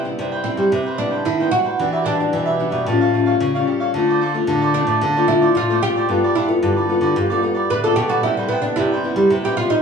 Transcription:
Already playing: nylon-string guitar C3
0.04 nylon-string guitar G3 B3 E4, muted cavaquinho stroke
0.18 nylon-string guitar G2 C3, cavaquinho E4 B4 C5 G5
0.32 cavaquinho B4 C5 G5
0.44 nylon-string guitar G3 E4, oud C4
0.57 nylon-string guitar G3, cavaquinho B4 C5 G5
0.71 nylon-string guitar C3, cavaquinho E4 B4 C5 G5
0.86 cavaquinho B4 C5 G5
0.98 nylon-string guitar G3 B3 E4, oud D4, muted cavaquinho stroke
1.10 cavaquinho B4 C5 G5
1.25 nylon-string guitar G2 D#3, oud E4
1.40 nylon-string guitar G3 B3 E4, cavaquinho B4 C5 G5
1.51 nylon-string guitar G3 B3 E4, cavaquinho E4 B4 C5 G5, oud F#4
1.64 cavaquinho B4 C5 G5
1.79 nylon-string guitar E3 G3 D4 F#4, cavaquinho D4 G4 B4 E5
1.93 cavaquinho G4 B4 E5
2.04 cavaquinho D4 G4 B4 E5, oud D4
2.18 nylon-string guitar G3 D4 F#4, muted cavaquinho stroke
2.32 nylon-string guitar B2 E3, cavaquinho D4 G4 B4 E5
2.46 cavaquinho G4 B4 E5
2.60 nylon-string guitar G3 D4 F#4
2.71 nylon-string guitar B2, cavaquinho G4 B4 E5
2.85 nylon-string guitar A2 G3 C#4 F4, cavaquinho G4 A4 C#5 F5
3.01 cavaquinho A4 C#5 F5
3.14 nylon-string guitar G3 C#4 F4, muted cavaquinho stroke
3.26 cavaquinho A4 C#5 F5
3.40 nylon-string guitar A2 C#3
3.55 nylon-string guitar G3 C#4 F4, cavaquinho A4 C#5 F5
3.67 cavaquinho G4 A4 C#5 F5
3.80 cavaquinho A4 C#5 F5
3.94 nylon-string guitar D3 A3 C4 F4, cavaquinho F4 A4 C5 D5
4.09 cavaquinho A4 C5 D5
4.21 cavaquinho F4 A4 C5 D5
4.34 nylon-string guitar A3 C4 F4, muted cavaquinho stroke
4.47 nylon-string guitar A2 D3, cavaquinho F4 A4 C5 D5
4.62 cavaquinho A4 C5 D5
4.74 nylon-string guitar A3 C4 F4, oud D4
4.87 nylon-string guitar A2, cavaquinho A4 C5 D5
5.01 nylon-string guitar D3, cavaquinho F4 A4 C5 D5
5.16 nylon-string guitar A3 C4 F4, cavaquinho A4 C5 D5
5.28 nylon-string guitar A3 C4 F4, oud E4
5.41 cavaquinho A4 C5 D5
5.55 nylon-string guitar A2, oud F4
5.69 nylon-string guitar A3 C4 F4, cavaquinho A4 C5 D5
5.81 nylon-string guitar A3 C4 F4, cavaquinho F4 A4 C5 D5, oud G4
5.96 cavaquinho A4 C5 D5
6.09 nylon-string guitar G2 G3 B3 F4 A4, cavaquinho F4 G4 B4 D5
6.24 cavaquinho G4 B4 D5
6.35 oud E4, cavaquinho F4 G4 B4 D5
6.47 nylon-string guitar B3 F4 A4, muted cavaquinho stroke
6.62 nylon-string guitar G2 D3, cavaquinho F4 G4 B4 D5
6.77 cavaquinho G4 B4 D5
6.89 nylon-string guitar B3 F4 A4
7.01 nylon-string guitar D3, cavaquinho G4 B4 D5
7.16 nylon-string guitar G2 G3, cavaquinho F4 G4 B4 D5
7.30 nylon-string guitar B3 F4 A4, cavaquinho G4 B4 D5
7.42 nylon-string guitar B3 F4 A4, muted cavaquinho stroke
7.54 cavaquinho G4 B4 D5
7.70 nylon-string guitar A2 D3, oud B4
7.83 nylon-string guitar B3 F4 A4, cavaquinho G4 B4 D5, oud A4
7.95 nylon-string guitar B2 B3 F4 A4, cavaquinho F4 G4 B4 D5, oud G4
8.08 oud F#4, cavaquinho G4 B4 D5
8.23 nylon-string guitar C3 G3 B3 E4, oud E4, cavaquinho E4 B4 C5 G5
8.37 oud G3, cavaquinho B4 C5 G5
8.49 oud B3, cavaquinho E4 B4 C5 G5
8.62 nylon-string guitar G3 B3 E4, oud D4, muted cavaquinho stroke
8.76 nylon-string guitar G2 C3, oud E4, cavaquinho E4 B4 C5 G5
8.92 cavaquinho B4 C5 G5
9.04 nylon-string guitar G3 B3 E4
9.16 nylon-string guitar G3, cavaquinho B4 C5 G5
9.30 nylon-string guitar C3, cavaquinho E4 B4 C5 G5
9.44 nylon-string guitar G3 B3 E4, oud G4, cavaquinho B4 C5 G5
9.57 nylon-string guitar G3 B3 E4, oud F4, muted cavaquinho stroke
9.69 oud D#4, cavaquinho B4 C5 G5

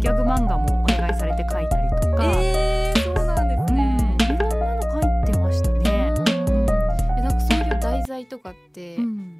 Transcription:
0.06 808-style bass D#1, grand piano D#5, closed hi-hat
0.26 grand piano F5
0.37 808-style bass D#1, closed hi-hat
0.47 grand piano F#5
0.57 808-style bass A#1
0.68 808-style bass A#1, closed hi-hat
0.88 grand piano F5, finger snap, snare, closed hi-hat
0.99 cross-stick
1.09 cross-stick
1.19 grand piano D#5, closed hi-hat
1.30 grand piano F5
1.50 grand piano D#5, closed hi-hat
1.71 808-style bass D#1, grand piano F5, closed hi-hat
1.92 808-style bass D#1, grand piano D#5
2.02 808-style bass D#2, closed hi-hat
2.13 grand piano C#5
2.33 808-style bass D#1, closed hi-hat
2.54 grand piano D#5, closed hi-hat
2.85 closed hi-hat
2.92 808-style bass D#2, grand piano C#5, finger snap, snare, closed hi-hat
2.99 closed hi-hat
3.16 808-style bass D#1, grand piano D#5, cross-stick, open hi-hat
3.37 808-style bass A#1, grand piano F5, closed hi-hat
3.58 808-style bass F3, grand piano F#5
3.68 808-style bass A#1, closed hi-hat
3.78 grand piano G#5
3.99 808-style bass A#1, closed hi-hat
4.20 grand piano F5, finger snap, snare, closed hi-hat
4.30 cross-stick
4.40 cross-stick
4.51 grand piano D#5, closed hi-hat
4.61 grand piano F5
4.82 grand piano D#5, closed hi-hat
5.02 808-style bass A#1, grand piano F5, closed hi-hat
5.23 808-style bass A#1, grand piano D#5
5.33 808-style bass F2, closed hi-hat
5.44 grand piano C#5
5.64 808-style bass A#1, closed hi-hat
5.85 grand piano D#5, snare, closed hi-hat
6.16 808-style bass F3, closed hi-hat
6.26 grand piano C#5, finger snap, snare
6.47 808-style bass A#1, grand piano C#5, closed hi-hat
6.68 808-style bass D#1, grand piano D#5, closed hi-hat
6.88 grand piano F5
6.99 808-style bass D#1, closed hi-hat
7.09 grand piano F#5
7.20 808-style bass A#1
7.30 808-style bass A#1, closed hi-hat
7.51 grand piano F5, finger snap, snare, closed hi-hat
7.61 cross-stick
7.71 cross-stick
7.82 grand piano D#5, closed hi-hat
7.92 grand piano F5

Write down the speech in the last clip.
ギャグ漫画もお願いされて描いたりとか、えー、そうなんですうねん、いろんなの描いてましたね。えなんかそういう題材とかって、うん。